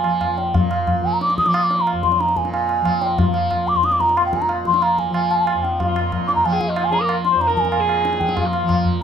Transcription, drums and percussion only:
0.04 tabla na medium
0.21 tabla na medium
0.21 tabla ge medium
0.38 tabla te medium
0.54 tabla tin loud
0.54 tabla ge loud
0.71 tabla na medium
0.87 tabla na medium
0.87 tabla ge medium
1.05 tabla ge medium
1.21 tabla te medium
1.30 tabla te medium
1.38 tabla ke medium
1.46 tabla te medium
1.54 tabla na medium
1.71 tabla te medium
1.87 tabla na medium
2.03 tabla ke medium
2.12 tabla te medium
2.20 tabla te medium
2.29 tabla te medium
2.36 tabla ke medium
2.45 tabla te medium
2.54 tabla na medium
2.69 tabla na medium
2.85 tabla na loud
2.85 tabla ge medium
3.02 tabla te medium
3.19 tabla tin loud
3.19 tabla ge loud
3.34 tabla na medium
3.51 tabla na medium
3.51 tabla ge medium
3.67 tabla ge medium
3.83 tabla te medium
3.92 tabla te medium
4.00 tabla ke medium
4.09 tabla te medium
4.17 tabla na medium
4.33 tabla ke medium
4.42 tabla te medium
4.49 tabla na medium
4.65 tabla ke medium
4.74 tabla te medium
4.82 tabla na medium
4.98 tabla ke medium
5.14 tabla na medium
5.31 tabla na medium
5.47 tabla na medium
5.64 tabla te medium
5.80 tabla tin loud
5.80 tabla ge loud
5.96 tabla na medium
6.12 tabla na medium
6.12 tabla ge medium
6.29 tabla te medium
6.37 tabla ge medium
6.46 tabla na medium
6.61 tabla ke medium
6.76 tabla na medium
6.93 tabla te medium
7.09 tabla na medium
7.25 tabla te medium
7.41 tabla te medium
7.50 tabla te medium
7.57 tabla ke medium
7.65 tabla te medium
7.72 tabla na medium
7.89 tabla na medium
8.05 tabla te medium
8.13 tabla te medium
8.21 tabla ke medium
8.29 tabla te medium
8.37 tabla tin loud
8.37 tabla ge loud
8.53 tabla na medium
8.69 tabla na medium
8.69 tabla ge medium
8.85 tabla ge medium

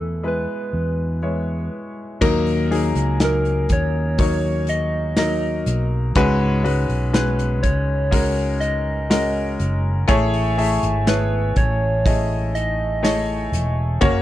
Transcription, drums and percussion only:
2.22 kick loud
2.22 crash medium
2.46 open hi-hat soft
2.71 hi-hat pedal medium
2.71 open hi-hat medium
2.95 hi-hat pedal medium
2.95 open hi-hat soft
3.20 snare loud
3.20 hi-hat pedal medium
3.20 open hi-hat medium
3.45 hi-hat pedal medium
3.69 kick medium
3.69 hi-hat pedal medium
3.69 open hi-hat medium
4.18 kick medium
4.18 hi-hat pedal medium
4.18 open hi-hat medium
4.67 hi-hat pedal medium
4.67 open hi-hat medium
5.16 snare medium
5.16 hi-hat pedal medium
5.16 open hi-hat medium
5.66 hi-hat pedal medium
5.66 open hi-hat medium
6.15 kick loud
6.15 hi-hat pedal medium
6.15 open hi-hat medium
6.65 hi-hat pedal medium
6.65 open hi-hat medium
6.90 open hi-hat soft
7.14 snare loud
7.14 hi-hat pedal medium
7.14 open hi-hat medium
7.39 hi-hat pedal medium
7.63 kick medium
7.63 hi-hat pedal medium
7.63 open hi-hat medium
8.12 kick medium
8.12 hi-hat pedal medium
8.12 open hi-hat loud
8.61 hi-hat pedal medium
8.61 open hi-hat medium
9.10 snare loud
9.10 hi-hat pedal medium
9.10 open hi-hat medium
9.60 hi-hat pedal medium
9.60 open hi-hat medium
10.09 kick loud
10.09 hi-hat pedal medium
10.09 open hi-hat medium
10.34 open hi-hat medium
10.58 hi-hat pedal medium
10.58 open hi-hat medium
10.82 hi-hat pedal medium
11.07 snare loud
11.07 hi-hat pedal medium
11.07 open hi-hat medium
11.56 kick medium
11.56 hi-hat pedal medium
11.56 open hi-hat medium
12.06 kick medium
12.06 hi-hat pedal medium
12.06 open hi-hat medium
12.55 hi-hat pedal medium
12.55 open hi-hat medium
13.04 snare medium
13.04 hi-hat pedal medium
13.04 open hi-hat medium
13.53 hi-hat pedal medium
13.53 open hi-hat medium
14.01 kick loud
14.01 hi-hat pedal medium
14.01 open hi-hat medium

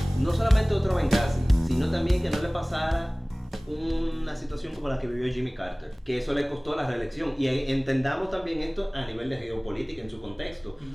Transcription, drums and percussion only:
0.30 open hi-hat medium
0.51 kick loud
0.51 open hi-hat medium
0.91 open hi-hat soft
1.11 snare loud
1.11 open hi-hat medium
1.50 kick medium
1.50 open hi-hat medium
1.71 open hi-hat medium
2.10 kick medium
2.10 open hi-hat medium
2.31 snare loud
2.31 open hi-hat medium
2.70 open hi-hat medium
2.91 kick medium
2.91 open hi-hat medium
3.30 open hi-hat medium
3.52 snare loud
3.52 open hi-hat medium
3.90 kick loud
3.90 open hi-hat medium
4.12 open hi-hat medium
4.50 kick medium
4.50 open hi-hat medium
4.71 snare loud
4.71 open hi-hat medium
5.10 open hi-hat medium
5.31 kick loud
5.31 open hi-hat medium
5.70 open hi-hat medium
5.91 snare loud
5.91 open hi-hat medium
6.29 kick medium
6.29 open hi-hat medium
6.50 open hi-hat medium
6.89 kick medium
6.89 open hi-hat medium
7.11 snare medium
7.31 snare medium
7.50 snare loud
7.61 snare medium

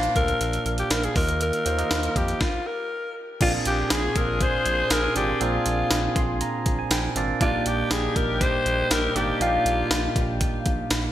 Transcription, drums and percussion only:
0.03 closed hi-hat medium
0.16 kick medium
0.16 closed hi-hat medium
0.28 closed hi-hat soft
0.41 closed hi-hat medium
0.53 closed hi-hat medium
0.66 closed hi-hat medium
0.78 closed hi-hat medium
0.91 snare loud
0.91 closed hi-hat loud
0.91 tambourine medium
1.03 closed hi-hat medium
1.16 kick loud
1.16 open hi-hat medium
1.28 closed hi-hat medium
1.41 closed hi-hat medium
1.53 closed hi-hat medium
1.66 closed hi-hat loud
1.79 closed hi-hat medium
1.91 snare loud
1.91 closed hi-hat medium
1.91 tambourine medium
2.03 closed hi-hat medium
2.16 kick loud
2.16 closed hi-hat medium
2.28 closed hi-hat medium
2.41 kick loud
2.41 snare medium
3.41 kick loud
3.41 closed hi-hat medium
3.41 crash medium
3.65 closed hi-hat medium
3.90 snare loud
3.90 closed hi-hat loud
3.90 tambourine medium
4.16 kick loud
4.16 closed hi-hat medium
4.41 kick loud
4.41 closed hi-hat medium
4.66 closed hi-hat medium
4.90 snare loud
4.90 closed hi-hat loud
4.90 tambourine medium
5.16 closed hi-hat medium
5.41 closed hi-hat medium
5.66 closed hi-hat medium
5.91 snare loud
5.91 closed hi-hat medium
5.91 tambourine medium
6.16 kick loud
6.16 closed hi-hat medium
6.41 closed hi-hat loud
6.66 kick loud
6.66 closed hi-hat medium
6.91 snare loud
6.91 closed hi-hat loud
6.91 tambourine medium
7.16 closed hi-hat medium
7.41 kick loud
7.41 closed hi-hat medium
7.66 closed hi-hat loud
7.91 snare loud
7.91 closed hi-hat loud
7.91 tambourine medium
8.16 kick loud
8.16 closed hi-hat medium
8.41 kick loud
8.41 closed hi-hat loud
8.66 closed hi-hat medium
8.91 snare loud
8.91 closed hi-hat loud
8.91 tambourine medium
9.16 closed hi-hat medium
9.41 closed hi-hat medium
9.66 closed hi-hat medium
9.91 snare loud
9.91 closed hi-hat medium
9.91 tambourine medium
10.16 kick loud
10.16 closed hi-hat medium
10.41 kick medium
10.41 closed hi-hat loud
10.66 kick loud
10.66 closed hi-hat medium
10.90 snare loud
10.90 closed hi-hat loud
10.90 tambourine medium

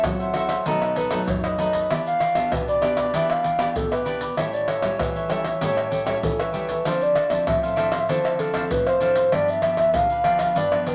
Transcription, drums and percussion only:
0.04 pandeiro medium
0.04 tamborim medium
0.04 maracas medium
0.04 surdo loud
0.20 pandeiro soft
0.20 maracas soft
0.34 pandeiro medium
0.34 tamborim medium
0.34 maracas medium
0.49 pandeiro medium
0.49 tamborim medium
0.49 maracas medium
0.49 surdo soft
0.66 pandeiro medium
0.66 maracas medium
0.66 surdo medium
0.82 pandeiro soft
0.82 tamborim medium
0.82 maracas soft
0.96 pandeiro medium
0.96 surdo soft
1.11 pandeiro medium
1.11 tamborim medium
1.11 maracas medium
1.11 surdo soft
1.28 pandeiro medium
1.28 maracas medium
1.28 surdo medium
1.44 pandeiro soft
1.44 tamborim medium
1.44 maracas soft
1.58 pandeiro medium
1.58 maracas medium
1.73 pandeiro medium
1.73 maracas medium
1.73 surdo soft
1.91 pandeiro medium
1.91 tamborim medium
1.91 maracas medium
1.91 surdo medium
2.06 pandeiro soft
2.06 maracas soft
2.20 pandeiro soft
2.20 tamborim medium
2.35 pandeiro medium
2.35 tamborim medium
2.35 maracas medium
2.35 surdo soft
2.52 pandeiro medium
2.52 tamborim medium
2.52 maracas medium
2.52 surdo medium
2.68 pandeiro soft
2.68 maracas soft
2.82 pandeiro medium
2.82 tamborim medium
2.97 pandeiro medium
2.97 tamborim medium
2.97 maracas medium
2.97 surdo soft
3.14 pandeiro medium
3.14 maracas medium
3.14 surdo medium
3.30 pandeiro soft
3.30 tamborim medium
3.30 maracas soft
3.44 pandeiro medium
3.44 surdo soft
3.59 pandeiro medium
3.59 tamborim medium
3.59 maracas medium
3.59 surdo soft
3.76 pandeiro medium
3.76 maracas medium
3.76 surdo loud
3.92 pandeiro soft
3.92 tamborim medium
3.92 maracas soft
4.06 pandeiro medium
4.06 maracas medium
4.21 pandeiro medium
4.21 maracas medium
4.21 surdo soft
4.37 pandeiro medium
4.37 tamborim medium
4.37 maracas medium
4.37 surdo medium
4.53 pandeiro soft
4.53 maracas soft
4.68 pandeiro medium
4.68 tamborim medium
4.82 pandeiro medium
4.82 tamborim medium
4.82 maracas medium
4.82 surdo soft
4.99 pandeiro medium
4.99 tamborim medium
4.99 maracas medium
4.99 surdo medium
5.16 pandeiro soft
5.16 maracas soft
5.30 pandeiro medium
5.30 tamborim medium
5.30 maracas medium
5.44 pandeiro medium
5.44 tamborim medium
5.44 maracas medium
5.44 surdo soft
5.61 pandeiro medium
5.61 maracas medium
5.61 surdo medium
5.77 pandeiro soft
5.77 tamborim medium
5.77 maracas soft
5.92 pandeiro medium
5.92 surdo soft
6.07 pandeiro medium
6.07 tamborim medium
6.07 maracas medium
6.07 surdo soft
6.23 pandeiro medium
6.23 maracas medium
6.23 surdo medium
6.40 pandeiro soft
6.40 tamborim medium
6.40 maracas soft
6.54 pandeiro medium
6.54 maracas medium
6.69 pandeiro medium
6.69 maracas medium
6.69 surdo soft
6.85 pandeiro medium
6.85 tamborim medium
6.85 maracas medium
6.85 surdo medium
7.01 pandeiro soft
7.01 maracas soft
7.15 pandeiro medium
7.15 tamborim medium
7.30 pandeiro medium
7.30 tamborim medium
7.30 maracas medium
7.30 surdo soft
7.47 pandeiro medium
7.47 tamborim medium
7.47 maracas medium
7.47 surdo loud
7.63 pandeiro soft
7.63 maracas soft
7.77 pandeiro medium
7.77 tamborim medium
7.77 maracas medium
7.92 pandeiro medium
7.92 tamborim medium
7.92 maracas medium
7.92 surdo soft
8.09 pandeiro medium
8.09 maracas medium
8.09 surdo medium
8.25 pandeiro soft
8.25 tamborim medium
8.25 maracas soft
8.39 pandeiro medium
8.54 pandeiro medium
8.54 tamborim medium
8.54 maracas medium
8.54 surdo soft
8.71 pandeiro medium
8.71 maracas medium
8.71 surdo medium
8.87 pandeiro soft
8.87 tamborim medium
8.87 maracas soft
9.01 pandeiro medium
9.01 maracas medium
9.15 pandeiro medium
9.15 maracas medium
9.15 surdo soft
9.32 pandeiro medium
9.32 tamborim medium
9.32 maracas medium
9.32 surdo medium
9.48 pandeiro soft
9.48 maracas soft
9.62 pandeiro soft
9.62 tamborim medium
9.77 pandeiro medium
9.77 tamborim medium
9.77 maracas medium
9.77 surdo soft
9.94 pandeiro medium
9.94 tamborim medium
9.94 maracas medium
9.94 surdo loud
10.10 pandeiro soft
10.10 maracas soft
10.24 pandeiro medium
10.24 tamborim medium
10.39 pandeiro medium
10.39 tamborim medium
10.39 maracas medium
10.39 surdo soft
10.56 pandeiro medium
10.56 maracas medium
10.56 surdo medium
10.72 pandeiro soft
10.72 tamborim medium
10.72 maracas soft
10.87 pandeiro medium
10.87 maracas medium
10.87 surdo soft

